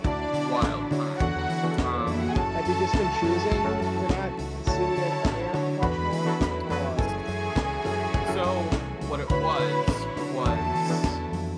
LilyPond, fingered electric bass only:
\new Staff \with { instrumentName = "Fingered electric bass" } { \clef bass \time 4/4 \key fis \minor \tempo 4 = 104 d,8 d8 a,,8 d8 e,16 e,16 e8 e,8 eis,8 | fis,,8 fis,8 cis,8 fis,8 fis,,16 fis,,16 fis,8 bis,,8 cis,8 | d,8 d8 a,,8 d8 e,16 e,16 e8 e,8 eis,8 | fis,,8 fis,8 cis,8 fis,8 fis,,16 fis,,16 fis,8 bis,,8 cis,8 |
d,8 d8 a,,8 d8 e,16 e,16 e8 e,8 eis,8 | }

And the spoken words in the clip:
wild time. Um, Have you just been choosing to not see a, a hair professional, or So what it was was